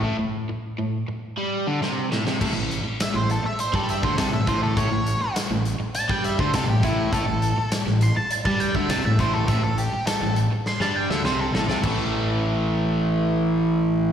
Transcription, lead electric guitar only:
3.02 3.15 E5 loud
3.15 3.29 C5 medium
3.31 3.44 A4 medium
3.45 3.59 E5 medium
3.60 3.75 C5 medium
3.75 3.89 A4 medium
3.90 4.03 E5 medium
4.04 4.18 C5 medium
4.18 4.32 A4 medium
4.33 4.47 E5 loud
4.48 4.62 C5 medium
4.63 4.77 A4 medium
4.77 5.34 C#5 loud
5.95 6.09 A5 loud
6.10 6.24 G5 medium
6.25 6.39 E5 medium
6.40 6.53 C5 medium
6.55 6.68 A4 medium
6.69 6.83 G4 medium
6.84 7.12 E4 medium
7.12 7.69 A4 loud
8.03 8.16 C6 loud
8.16 8.30 A5 medium
8.45 8.59 A5 medium
8.60 8.75 G5 medium
8.75 8.89 E5 medium
8.90 9.04 A5 loud
9.05 9.19 E5 medium
9.20 9.34 C5 medium
9.34 9.48 A4 medium
9.48 9.62 E5 medium
9.63 9.78 A4 medium
9.78 10.06 G4 medium
10.07 10.35 A4 medium
10.67 10.81 C6 loud
10.81 10.95 A5 medium
10.96 11.10 G5 medium
11.10 11.24 E5 medium
11.25 11.39 C5 loud
11.40 11.53 A4 medium
11.55 11.83 A4 loud

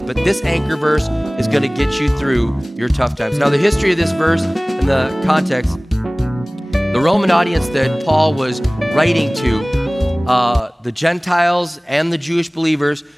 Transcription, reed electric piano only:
0.15 0.36 A3 medium
0.15 0.36 B3 medium
0.15 0.36 C#4 medium
0.15 0.36 E4 medium
0.42 0.74 A3 medium
0.42 0.74 B3 medium
0.42 0.74 C#4 medium
0.42 0.74 F#4 medium
0.82 0.97 A3 medium
0.82 0.97 B3 medium
0.82 0.97 C#4 medium
0.82 0.98 E4 medium
1.10 1.22 G3 medium
1.10 1.22 B3 medium
1.10 1.22 C#4 medium
1.10 1.22 E4 medium
1.24 1.96 G3 medium
1.24 1.96 B3 medium
1.24 1.97 C#4 medium
1.24 1.97 E4 medium
2.20 2.89 G3 medium
2.20 2.90 B3 medium
2.20 2.90 C#4 medium
2.20 2.90 E4 medium
3.43 3.64 F#3 medium
3.43 3.65 A3 medium
3.43 3.65 C#4 medium
3.43 3.65 E4 medium
3.72 3.93 F#3 medium
3.72 3.93 A3 medium
3.72 3.93 C#4 medium
3.72 3.93 E4 medium
3.99 4.20 F#3 medium
3.99 4.20 A3 medium
3.99 4.20 C#4 medium
3.99 4.20 E4 medium
4.27 4.57 F#3 medium
4.27 4.57 A3 medium
4.27 4.58 C#4 medium
4.27 4.58 E4 medium
4.68 4.82 F#3 medium
4.68 4.82 A3 medium
4.68 4.83 C#4 medium
4.68 4.83 F#4 medium
4.96 5.06 F#3 medium
4.96 5.06 A3 medium
4.96 5.06 C#4 medium
4.96 5.06 E4 medium
5.09 5.80 F#3 medium
5.09 5.80 A3 medium
5.09 5.81 C#4 medium
5.09 5.81 E4 medium
6.04 6.73 F#3 medium
6.04 6.73 A3 medium
6.04 6.73 C#4 medium
6.04 6.73 F#4 loud
7.27 7.48 A3 medium
7.27 7.48 B3 medium
7.27 7.48 C#4 medium
7.27 7.48 F#4 medium
7.54 7.75 A3 medium
7.54 7.75 B3 medium
7.54 7.75 C#4 medium
7.54 7.75 F#4 medium
7.82 8.02 A3 medium
7.82 8.03 B3 medium
7.82 8.03 C#4 medium
7.82 8.03 F#4 medium
8.10 8.40 A3 medium
8.10 8.40 B3 medium
8.10 8.40 C#4 medium
8.10 8.40 F#4 medium
8.51 8.64 A3 medium
8.51 8.65 B3 medium
8.51 8.65 C#4 medium
8.51 8.65 F#4 medium
8.78 8.88 G3 medium
8.78 8.88 B3 medium
8.78 8.88 C#4 medium
8.78 8.88 E4 medium
8.91 9.62 G3 medium
8.91 9.62 B3 medium
8.91 9.62 C#4 medium
8.91 9.62 E4 medium
9.86 10.55 G3 medium
9.86 10.55 B3 medium
9.86 10.55 C#4 medium
9.86 10.55 G4 medium

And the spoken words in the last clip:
But this anchor verse is going to get you through your tough times. Now, the history of this verse and the context the Roman audience that Paul was writing to, uh, the Gentiles and the Jewish believers,